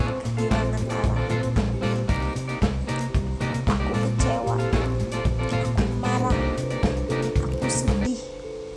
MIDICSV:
0, 0, Header, 1, 5, 480
1, 0, Start_track
1, 0, Tempo, 526778
1, 1902, Time_signature, 4, 2, 24, 8
1, 7348, End_track
2, 0, Start_track
2, 0, Title_t, "Clean electric guitar"
2, 0, Program_c, 0, 27
2, 0, Note_on_c, 0, 60, 81
2, 0, Note_on_c, 0, 65, 76
2, 0, Note_on_c, 0, 69, 92
2, 0, Note_on_c, 0, 74, 93
2, 94, Note_off_c, 0, 74, 0
2, 101, Note_off_c, 0, 69, 0
2, 104, Note_off_c, 0, 65, 0
2, 160, Note_off_c, 0, 60, 0
2, 337, Note_on_c, 0, 77, 50
2, 344, Note_on_c, 0, 69, 53
2, 351, Note_on_c, 0, 60, 48
2, 352, Note_on_c, 0, 65, 51
2, 442, Note_off_c, 0, 60, 0
2, 450, Note_off_c, 0, 65, 0
2, 453, Note_on_c, 0, 60, 75
2, 455, Note_off_c, 0, 69, 0
2, 461, Note_on_c, 0, 65, 73
2, 464, Note_off_c, 0, 77, 0
2, 466, Note_on_c, 0, 69, 84
2, 472, Note_on_c, 0, 74, 81
2, 569, Note_off_c, 0, 74, 0
2, 577, Note_off_c, 0, 69, 0
2, 584, Note_off_c, 0, 65, 0
2, 617, Note_off_c, 0, 60, 0
2, 817, Note_on_c, 0, 74, 57
2, 823, Note_on_c, 0, 69, 60
2, 832, Note_on_c, 0, 65, 50
2, 835, Note_on_c, 0, 60, 50
2, 929, Note_off_c, 0, 60, 0
2, 936, Note_off_c, 0, 65, 0
2, 941, Note_off_c, 0, 69, 0
2, 944, Note_off_c, 0, 74, 0
2, 1059, Note_on_c, 0, 74, 64
2, 1065, Note_on_c, 0, 69, 55
2, 1072, Note_on_c, 0, 65, 55
2, 1076, Note_on_c, 0, 60, 52
2, 1165, Note_off_c, 0, 60, 0
2, 1172, Note_off_c, 0, 65, 0
2, 1176, Note_on_c, 0, 60, 85
2, 1179, Note_off_c, 0, 69, 0
2, 1183, Note_on_c, 0, 65, 88
2, 1186, Note_off_c, 0, 74, 0
2, 1190, Note_on_c, 0, 69, 84
2, 1196, Note_on_c, 0, 77, 85
2, 1287, Note_off_c, 0, 77, 0
2, 1292, Note_off_c, 0, 69, 0
2, 1297, Note_off_c, 0, 65, 0
2, 1339, Note_off_c, 0, 60, 0
2, 1650, Note_on_c, 0, 60, 80
2, 1659, Note_on_c, 0, 65, 85
2, 1664, Note_on_c, 0, 69, 82
2, 1670, Note_on_c, 0, 74, 91
2, 1764, Note_off_c, 0, 74, 0
2, 1770, Note_off_c, 0, 69, 0
2, 1777, Note_off_c, 0, 65, 0
2, 1816, Note_off_c, 0, 60, 0
2, 1892, Note_on_c, 0, 58, 69
2, 1898, Note_on_c, 0, 63, 82
2, 1906, Note_on_c, 0, 67, 84
2, 1913, Note_on_c, 0, 74, 88
2, 2118, Note_off_c, 0, 58, 0
2, 2121, Note_off_c, 0, 63, 0
2, 2125, Note_off_c, 0, 67, 0
2, 2128, Note_off_c, 0, 74, 0
2, 2257, Note_on_c, 0, 74, 57
2, 2265, Note_on_c, 0, 67, 57
2, 2275, Note_on_c, 0, 63, 55
2, 2276, Note_on_c, 0, 58, 42
2, 2361, Note_off_c, 0, 58, 0
2, 2367, Note_off_c, 0, 63, 0
2, 2371, Note_off_c, 0, 67, 0
2, 2376, Note_off_c, 0, 74, 0
2, 2618, Note_on_c, 0, 58, 77
2, 2623, Note_on_c, 0, 63, 78
2, 2625, Note_on_c, 0, 67, 84
2, 2632, Note_on_c, 0, 74, 78
2, 2727, Note_off_c, 0, 74, 0
2, 2737, Note_off_c, 0, 67, 0
2, 2742, Note_off_c, 0, 63, 0
2, 2781, Note_off_c, 0, 58, 0
2, 3102, Note_on_c, 0, 58, 81
2, 3104, Note_on_c, 0, 63, 81
2, 3112, Note_on_c, 0, 67, 90
2, 3115, Note_on_c, 0, 74, 81
2, 3218, Note_off_c, 0, 74, 0
2, 3226, Note_off_c, 0, 67, 0
2, 3233, Note_off_c, 0, 63, 0
2, 3262, Note_off_c, 0, 58, 0
2, 3461, Note_on_c, 0, 74, 78
2, 3463, Note_on_c, 0, 67, 76
2, 3473, Note_on_c, 0, 63, 59
2, 3477, Note_on_c, 0, 58, 62
2, 3573, Note_off_c, 0, 58, 0
2, 3576, Note_on_c, 0, 60, 56
2, 3582, Note_off_c, 0, 63, 0
2, 3583, Note_off_c, 0, 67, 0
2, 3584, Note_off_c, 0, 74, 0
2, 3586, Note_on_c, 0, 65, 59
2, 3587, Note_on_c, 0, 69, 67
2, 3595, Note_on_c, 0, 74, 66
2, 3690, Note_off_c, 0, 74, 0
2, 3700, Note_off_c, 0, 69, 0
2, 3703, Note_off_c, 0, 65, 0
2, 3705, Note_off_c, 0, 60, 0
2, 3814, Note_on_c, 0, 60, 77
2, 3822, Note_on_c, 0, 65, 73
2, 3827, Note_on_c, 0, 69, 78
2, 3836, Note_on_c, 0, 74, 81
2, 3935, Note_off_c, 0, 74, 0
2, 3943, Note_off_c, 0, 69, 0
2, 3947, Note_off_c, 0, 65, 0
2, 3979, Note_off_c, 0, 60, 0
2, 4177, Note_on_c, 0, 77, 57
2, 4185, Note_on_c, 0, 69, 54
2, 4190, Note_on_c, 0, 65, 53
2, 4198, Note_on_c, 0, 60, 48
2, 4288, Note_off_c, 0, 60, 0
2, 4299, Note_off_c, 0, 65, 0
2, 4299, Note_on_c, 0, 60, 73
2, 4304, Note_off_c, 0, 69, 0
2, 4305, Note_off_c, 0, 77, 0
2, 4310, Note_on_c, 0, 65, 90
2, 4315, Note_on_c, 0, 69, 88
2, 4319, Note_on_c, 0, 74, 83
2, 4421, Note_off_c, 0, 74, 0
2, 4424, Note_off_c, 0, 69, 0
2, 4430, Note_off_c, 0, 65, 0
2, 4484, Note_off_c, 0, 60, 0
2, 4667, Note_on_c, 0, 74, 64
2, 4676, Note_on_c, 0, 69, 56
2, 4681, Note_on_c, 0, 65, 57
2, 4688, Note_on_c, 0, 60, 56
2, 4782, Note_off_c, 0, 60, 0
2, 4784, Note_off_c, 0, 65, 0
2, 4791, Note_off_c, 0, 69, 0
2, 4791, Note_off_c, 0, 74, 0
2, 4910, Note_on_c, 0, 74, 66
2, 4916, Note_on_c, 0, 69, 52
2, 4922, Note_on_c, 0, 65, 54
2, 4926, Note_on_c, 0, 60, 58
2, 5012, Note_off_c, 0, 60, 0
2, 5020, Note_off_c, 0, 65, 0
2, 5022, Note_on_c, 0, 60, 74
2, 5026, Note_off_c, 0, 69, 0
2, 5031, Note_on_c, 0, 65, 74
2, 5032, Note_off_c, 0, 74, 0
2, 5037, Note_on_c, 0, 69, 74
2, 5040, Note_on_c, 0, 77, 85
2, 5144, Note_off_c, 0, 77, 0
2, 5145, Note_off_c, 0, 69, 0
2, 5150, Note_off_c, 0, 65, 0
2, 5183, Note_off_c, 0, 60, 0
2, 5497, Note_on_c, 0, 60, 79
2, 5508, Note_on_c, 0, 65, 73
2, 5512, Note_on_c, 0, 69, 92
2, 5517, Note_on_c, 0, 74, 94
2, 5624, Note_off_c, 0, 74, 0
2, 5628, Note_off_c, 0, 69, 0
2, 5635, Note_off_c, 0, 65, 0
2, 5660, Note_off_c, 0, 60, 0
2, 5751, Note_on_c, 0, 58, 93
2, 5752, Note_on_c, 0, 63, 87
2, 5761, Note_on_c, 0, 67, 90
2, 5765, Note_on_c, 0, 74, 84
2, 5968, Note_off_c, 0, 58, 0
2, 5968, Note_off_c, 0, 63, 0
2, 5973, Note_off_c, 0, 67, 0
2, 5975, Note_off_c, 0, 74, 0
2, 6109, Note_on_c, 0, 74, 62
2, 6114, Note_on_c, 0, 67, 55
2, 6119, Note_on_c, 0, 63, 45
2, 6125, Note_on_c, 0, 58, 49
2, 6216, Note_off_c, 0, 58, 0
2, 6220, Note_off_c, 0, 67, 0
2, 6222, Note_off_c, 0, 63, 0
2, 6228, Note_off_c, 0, 74, 0
2, 6471, Note_on_c, 0, 58, 72
2, 6480, Note_on_c, 0, 63, 83
2, 6483, Note_on_c, 0, 67, 87
2, 6485, Note_on_c, 0, 74, 76
2, 6573, Note_off_c, 0, 74, 0
2, 6582, Note_off_c, 0, 67, 0
2, 6589, Note_off_c, 0, 63, 0
2, 6627, Note_off_c, 0, 58, 0
2, 6945, Note_on_c, 0, 58, 67
2, 6952, Note_on_c, 0, 63, 80
2, 6958, Note_on_c, 0, 67, 79
2, 6964, Note_on_c, 0, 74, 81
2, 7059, Note_off_c, 0, 74, 0
2, 7066, Note_off_c, 0, 67, 0
2, 7071, Note_off_c, 0, 63, 0
2, 7104, Note_off_c, 0, 58, 0
2, 7301, Note_on_c, 0, 74, 81
2, 7309, Note_on_c, 0, 67, 91
2, 7312, Note_on_c, 0, 63, 76
2, 7319, Note_on_c, 0, 58, 68
2, 7348, Note_off_c, 0, 58, 0
2, 7348, Note_off_c, 0, 63, 0
2, 7348, Note_off_c, 0, 67, 0
2, 7348, Note_off_c, 0, 74, 0
2, 7348, End_track
3, 0, Start_track
3, 0, Title_t, "Fingered electric bass"
3, 0, Program_c, 1, 33
3, 229, Note_on_c, 1, 46, 94
3, 392, Note_off_c, 1, 46, 0
3, 465, Note_on_c, 1, 34, 91
3, 713, Note_on_c, 1, 46, 91
3, 727, Note_off_c, 1, 34, 0
3, 875, Note_off_c, 1, 46, 0
3, 945, Note_on_c, 1, 34, 105
3, 1110, Note_off_c, 1, 34, 0
3, 1190, Note_on_c, 1, 46, 93
3, 1270, Note_off_c, 1, 46, 0
3, 1314, Note_on_c, 1, 46, 91
3, 1393, Note_off_c, 1, 46, 0
3, 1421, Note_on_c, 1, 34, 101
3, 1587, Note_off_c, 1, 34, 0
3, 1673, Note_on_c, 1, 46, 107
3, 1835, Note_off_c, 1, 46, 0
3, 1906, Note_on_c, 1, 36, 82
3, 2070, Note_off_c, 1, 36, 0
3, 2145, Note_on_c, 1, 48, 90
3, 2310, Note_off_c, 1, 48, 0
3, 2388, Note_on_c, 1, 36, 91
3, 2552, Note_off_c, 1, 36, 0
3, 2635, Note_on_c, 1, 48, 89
3, 2796, Note_off_c, 1, 48, 0
3, 2868, Note_on_c, 1, 36, 106
3, 3032, Note_off_c, 1, 36, 0
3, 3110, Note_on_c, 1, 48, 92
3, 3191, Note_off_c, 1, 48, 0
3, 3228, Note_on_c, 1, 48, 91
3, 3309, Note_off_c, 1, 48, 0
3, 3343, Note_on_c, 1, 36, 101
3, 3508, Note_off_c, 1, 36, 0
3, 3589, Note_on_c, 1, 46, 101
3, 3919, Note_off_c, 1, 46, 0
3, 4068, Note_on_c, 1, 46, 97
3, 4232, Note_off_c, 1, 46, 0
3, 4311, Note_on_c, 1, 34, 94
3, 4554, Note_on_c, 1, 46, 91
3, 4568, Note_off_c, 1, 34, 0
3, 4716, Note_off_c, 1, 46, 0
3, 4787, Note_on_c, 1, 34, 103
3, 4951, Note_off_c, 1, 34, 0
3, 5031, Note_on_c, 1, 46, 91
3, 5111, Note_off_c, 1, 46, 0
3, 5150, Note_on_c, 1, 46, 86
3, 5230, Note_off_c, 1, 46, 0
3, 5265, Note_on_c, 1, 34, 101
3, 5430, Note_off_c, 1, 34, 0
3, 5511, Note_on_c, 1, 46, 103
3, 5674, Note_off_c, 1, 46, 0
3, 5743, Note_on_c, 1, 36, 95
3, 5909, Note_off_c, 1, 36, 0
3, 5989, Note_on_c, 1, 48, 102
3, 6153, Note_off_c, 1, 48, 0
3, 6224, Note_on_c, 1, 36, 86
3, 6389, Note_off_c, 1, 36, 0
3, 6463, Note_on_c, 1, 48, 92
3, 6629, Note_off_c, 1, 48, 0
3, 6706, Note_on_c, 1, 36, 111
3, 6870, Note_off_c, 1, 36, 0
3, 6937, Note_on_c, 1, 48, 102
3, 7022, Note_off_c, 1, 48, 0
3, 7057, Note_on_c, 1, 48, 90
3, 7142, Note_off_c, 1, 48, 0
3, 7180, Note_on_c, 1, 36, 102
3, 7347, Note_off_c, 1, 36, 0
3, 7348, End_track
4, 0, Start_track
4, 0, Title_t, "Muted clean electric guitar strokes"
4, 105, Note_on_c, 9, 29, 39
4, 196, Note_off_c, 9, 29, 0
4, 217, Note_on_c, 9, 29, 32
4, 308, Note_off_c, 9, 29, 0
4, 580, Note_on_c, 9, 29, 43
4, 671, Note_off_c, 9, 29, 0
4, 699, Note_on_c, 9, 29, 39
4, 790, Note_off_c, 9, 29, 0
4, 940, Note_on_c, 9, 29, 46
4, 1031, Note_off_c, 9, 29, 0
4, 1290, Note_on_c, 9, 29, 37
4, 1381, Note_off_c, 9, 29, 0
4, 1537, Note_on_c, 9, 29, 50
4, 1628, Note_off_c, 9, 29, 0
4, 1774, Note_on_c, 9, 29, 41
4, 1866, Note_off_c, 9, 29, 0
4, 2139, Note_on_c, 9, 29, 38
4, 2230, Note_off_c, 9, 29, 0
4, 2372, Note_on_c, 9, 29, 36
4, 2463, Note_off_c, 9, 29, 0
4, 2494, Note_on_c, 9, 29, 37
4, 2585, Note_off_c, 9, 29, 0
4, 2738, Note_on_c, 9, 29, 39
4, 2829, Note_off_c, 9, 29, 0
4, 2978, Note_on_c, 9, 29, 43
4, 3069, Note_off_c, 9, 29, 0
4, 3229, Note_on_c, 9, 29, 43
4, 3320, Note_off_c, 9, 29, 0
4, 3343, Note_on_c, 9, 29, 40
4, 3434, Note_off_c, 9, 29, 0
4, 3701, Note_on_c, 9, 29, 43
4, 3792, Note_off_c, 9, 29, 0
4, 3946, Note_on_c, 9, 29, 44
4, 4038, Note_off_c, 9, 29, 0
4, 4061, Note_on_c, 9, 29, 34
4, 4152, Note_off_c, 9, 29, 0
4, 4432, Note_on_c, 9, 29, 47
4, 4523, Note_off_c, 9, 29, 0
4, 4551, Note_on_c, 9, 29, 42
4, 4642, Note_off_c, 9, 29, 0
4, 4793, Note_on_c, 9, 29, 37
4, 4884, Note_off_c, 9, 29, 0
4, 5147, Note_on_c, 9, 29, 38
4, 5238, Note_off_c, 9, 29, 0
4, 5387, Note_on_c, 9, 29, 43
4, 5478, Note_off_c, 9, 29, 0
4, 5635, Note_on_c, 9, 29, 47
4, 5726, Note_off_c, 9, 29, 0
4, 6227, Note_on_c, 9, 29, 42
4, 6318, Note_off_c, 9, 29, 0
4, 6346, Note_on_c, 9, 29, 48
4, 6437, Note_off_c, 9, 29, 0
4, 6584, Note_on_c, 9, 29, 38
4, 6675, Note_off_c, 9, 29, 0
4, 6824, Note_on_c, 9, 29, 46
4, 6915, Note_off_c, 9, 29, 0
4, 7070, Note_on_c, 9, 29, 43
4, 7161, Note_off_c, 9, 29, 0
4, 7178, Note_on_c, 9, 29, 40
4, 7269, Note_off_c, 9, 29, 0
4, 7348, End_track
5, 0, Start_track
5, 0, Title_t, "Drums"
5, 229, Note_on_c, 9, 42, 61
5, 320, Note_off_c, 9, 42, 0
5, 350, Note_on_c, 9, 42, 53
5, 441, Note_off_c, 9, 42, 0
5, 465, Note_on_c, 9, 36, 88
5, 473, Note_on_c, 9, 63, 77
5, 474, Note_on_c, 9, 38, 98
5, 474, Note_on_c, 9, 39, 87
5, 556, Note_off_c, 9, 36, 0
5, 564, Note_off_c, 9, 63, 0
5, 565, Note_off_c, 9, 38, 0
5, 565, Note_off_c, 9, 39, 0
5, 585, Note_on_c, 9, 42, 33
5, 677, Note_off_c, 9, 42, 0
5, 705, Note_on_c, 9, 42, 57
5, 796, Note_off_c, 9, 42, 0
5, 820, Note_on_c, 9, 42, 56
5, 911, Note_off_c, 9, 42, 0
5, 945, Note_on_c, 9, 42, 72
5, 946, Note_on_c, 9, 36, 108
5, 955, Note_on_c, 9, 62, 62
5, 955, Note_on_c, 9, 64, 85
5, 1036, Note_off_c, 9, 42, 0
5, 1037, Note_off_c, 9, 36, 0
5, 1046, Note_off_c, 9, 62, 0
5, 1046, Note_off_c, 9, 64, 0
5, 1181, Note_on_c, 9, 42, 56
5, 1190, Note_on_c, 9, 62, 50
5, 1190, Note_on_c, 9, 64, 63
5, 1272, Note_off_c, 9, 42, 0
5, 1281, Note_off_c, 9, 62, 0
5, 1281, Note_off_c, 9, 64, 0
5, 1304, Note_on_c, 9, 42, 55
5, 1395, Note_off_c, 9, 42, 0
5, 1423, Note_on_c, 9, 36, 124
5, 1429, Note_on_c, 9, 63, 66
5, 1435, Note_on_c, 9, 38, 123
5, 1435, Note_on_c, 9, 39, 85
5, 1514, Note_off_c, 9, 36, 0
5, 1520, Note_off_c, 9, 63, 0
5, 1526, Note_off_c, 9, 38, 0
5, 1526, Note_off_c, 9, 39, 0
5, 1665, Note_on_c, 9, 63, 80
5, 1666, Note_on_c, 9, 46, 61
5, 1757, Note_off_c, 9, 46, 0
5, 1757, Note_off_c, 9, 63, 0
5, 1782, Note_on_c, 9, 42, 43
5, 1873, Note_off_c, 9, 42, 0
5, 1904, Note_on_c, 9, 42, 82
5, 1906, Note_on_c, 9, 36, 115
5, 1995, Note_off_c, 9, 42, 0
5, 1997, Note_off_c, 9, 36, 0
5, 2025, Note_on_c, 9, 42, 33
5, 2116, Note_off_c, 9, 42, 0
5, 2152, Note_on_c, 9, 42, 62
5, 2243, Note_off_c, 9, 42, 0
5, 2269, Note_on_c, 9, 42, 48
5, 2360, Note_off_c, 9, 42, 0
5, 2386, Note_on_c, 9, 36, 90
5, 2393, Note_on_c, 9, 63, 73
5, 2397, Note_on_c, 9, 38, 105
5, 2397, Note_on_c, 9, 39, 77
5, 2477, Note_off_c, 9, 36, 0
5, 2484, Note_off_c, 9, 63, 0
5, 2488, Note_off_c, 9, 38, 0
5, 2488, Note_off_c, 9, 39, 0
5, 2630, Note_on_c, 9, 42, 56
5, 2721, Note_off_c, 9, 42, 0
5, 2740, Note_on_c, 9, 42, 59
5, 2831, Note_off_c, 9, 42, 0
5, 2865, Note_on_c, 9, 36, 100
5, 2867, Note_on_c, 9, 42, 68
5, 2871, Note_on_c, 9, 62, 59
5, 2871, Note_on_c, 9, 64, 83
5, 2957, Note_off_c, 9, 36, 0
5, 2958, Note_off_c, 9, 42, 0
5, 2962, Note_off_c, 9, 62, 0
5, 2962, Note_off_c, 9, 64, 0
5, 3104, Note_on_c, 9, 62, 49
5, 3104, Note_on_c, 9, 64, 66
5, 3105, Note_on_c, 9, 42, 57
5, 3195, Note_off_c, 9, 62, 0
5, 3195, Note_off_c, 9, 64, 0
5, 3197, Note_off_c, 9, 42, 0
5, 3228, Note_on_c, 9, 42, 51
5, 3320, Note_off_c, 9, 42, 0
5, 3345, Note_on_c, 9, 36, 121
5, 3348, Note_on_c, 9, 63, 77
5, 3359, Note_on_c, 9, 38, 112
5, 3359, Note_on_c, 9, 39, 92
5, 3436, Note_off_c, 9, 36, 0
5, 3439, Note_off_c, 9, 63, 0
5, 3450, Note_off_c, 9, 38, 0
5, 3450, Note_off_c, 9, 39, 0
5, 3582, Note_on_c, 9, 63, 83
5, 3590, Note_on_c, 9, 46, 60
5, 3673, Note_off_c, 9, 63, 0
5, 3681, Note_off_c, 9, 46, 0
5, 3709, Note_on_c, 9, 42, 44
5, 3800, Note_off_c, 9, 42, 0
5, 3826, Note_on_c, 9, 36, 109
5, 3826, Note_on_c, 9, 42, 72
5, 3917, Note_off_c, 9, 42, 0
5, 3918, Note_off_c, 9, 36, 0
5, 3949, Note_on_c, 9, 42, 32
5, 4040, Note_off_c, 9, 42, 0
5, 4075, Note_on_c, 9, 42, 54
5, 4166, Note_off_c, 9, 42, 0
5, 4189, Note_on_c, 9, 42, 50
5, 4280, Note_off_c, 9, 42, 0
5, 4307, Note_on_c, 9, 36, 93
5, 4308, Note_on_c, 9, 63, 76
5, 4319, Note_on_c, 9, 38, 99
5, 4319, Note_on_c, 9, 39, 87
5, 4398, Note_off_c, 9, 36, 0
5, 4400, Note_off_c, 9, 63, 0
5, 4410, Note_off_c, 9, 38, 0
5, 4410, Note_off_c, 9, 39, 0
5, 4549, Note_on_c, 9, 62, 34
5, 4553, Note_on_c, 9, 42, 56
5, 4640, Note_off_c, 9, 62, 0
5, 4644, Note_off_c, 9, 42, 0
5, 4662, Note_on_c, 9, 42, 64
5, 4675, Note_on_c, 9, 38, 35
5, 4753, Note_off_c, 9, 42, 0
5, 4766, Note_off_c, 9, 38, 0
5, 4786, Note_on_c, 9, 36, 105
5, 4786, Note_on_c, 9, 42, 72
5, 4791, Note_on_c, 9, 62, 57
5, 4791, Note_on_c, 9, 64, 79
5, 4877, Note_off_c, 9, 36, 0
5, 4877, Note_off_c, 9, 42, 0
5, 4882, Note_off_c, 9, 62, 0
5, 4882, Note_off_c, 9, 64, 0
5, 5024, Note_on_c, 9, 42, 60
5, 5024, Note_on_c, 9, 62, 49
5, 5024, Note_on_c, 9, 64, 69
5, 5115, Note_off_c, 9, 62, 0
5, 5115, Note_off_c, 9, 64, 0
5, 5116, Note_off_c, 9, 42, 0
5, 5146, Note_on_c, 9, 42, 58
5, 5237, Note_off_c, 9, 42, 0
5, 5262, Note_on_c, 9, 36, 120
5, 5271, Note_on_c, 9, 63, 69
5, 5274, Note_on_c, 9, 38, 113
5, 5275, Note_on_c, 9, 39, 87
5, 5353, Note_off_c, 9, 36, 0
5, 5362, Note_off_c, 9, 63, 0
5, 5366, Note_off_c, 9, 38, 0
5, 5366, Note_off_c, 9, 39, 0
5, 5388, Note_on_c, 9, 42, 33
5, 5479, Note_off_c, 9, 42, 0
5, 5504, Note_on_c, 9, 63, 81
5, 5505, Note_on_c, 9, 46, 64
5, 5595, Note_off_c, 9, 63, 0
5, 5596, Note_off_c, 9, 46, 0
5, 5622, Note_on_c, 9, 42, 37
5, 5713, Note_off_c, 9, 42, 0
5, 5743, Note_on_c, 9, 42, 77
5, 5744, Note_on_c, 9, 36, 115
5, 5834, Note_off_c, 9, 42, 0
5, 5835, Note_off_c, 9, 36, 0
5, 5992, Note_on_c, 9, 42, 67
5, 6083, Note_off_c, 9, 42, 0
5, 6109, Note_on_c, 9, 42, 51
5, 6200, Note_off_c, 9, 42, 0
5, 6223, Note_on_c, 9, 36, 90
5, 6226, Note_on_c, 9, 63, 73
5, 6233, Note_on_c, 9, 38, 111
5, 6234, Note_on_c, 9, 39, 77
5, 6314, Note_off_c, 9, 36, 0
5, 6317, Note_off_c, 9, 63, 0
5, 6324, Note_off_c, 9, 38, 0
5, 6325, Note_off_c, 9, 39, 0
5, 6348, Note_on_c, 9, 42, 32
5, 6439, Note_off_c, 9, 42, 0
5, 6466, Note_on_c, 9, 62, 31
5, 6470, Note_on_c, 9, 42, 59
5, 6557, Note_off_c, 9, 62, 0
5, 6561, Note_off_c, 9, 42, 0
5, 6583, Note_on_c, 9, 42, 60
5, 6596, Note_on_c, 9, 38, 32
5, 6675, Note_off_c, 9, 42, 0
5, 6688, Note_off_c, 9, 38, 0
5, 6703, Note_on_c, 9, 36, 104
5, 6705, Note_on_c, 9, 42, 77
5, 6709, Note_on_c, 9, 62, 64
5, 6709, Note_on_c, 9, 64, 83
5, 6794, Note_off_c, 9, 36, 0
5, 6796, Note_off_c, 9, 42, 0
5, 6800, Note_off_c, 9, 62, 0
5, 6800, Note_off_c, 9, 64, 0
5, 6941, Note_on_c, 9, 62, 53
5, 6941, Note_on_c, 9, 64, 68
5, 6942, Note_on_c, 9, 42, 55
5, 7032, Note_off_c, 9, 62, 0
5, 7032, Note_off_c, 9, 64, 0
5, 7033, Note_off_c, 9, 42, 0
5, 7061, Note_on_c, 9, 42, 58
5, 7152, Note_off_c, 9, 42, 0
5, 7178, Note_on_c, 9, 36, 127
5, 7183, Note_on_c, 9, 63, 79
5, 7189, Note_on_c, 9, 38, 117
5, 7189, Note_on_c, 9, 39, 89
5, 7269, Note_off_c, 9, 36, 0
5, 7274, Note_off_c, 9, 63, 0
5, 7280, Note_off_c, 9, 38, 0
5, 7280, Note_off_c, 9, 39, 0
5, 7348, End_track
0, 0, End_of_file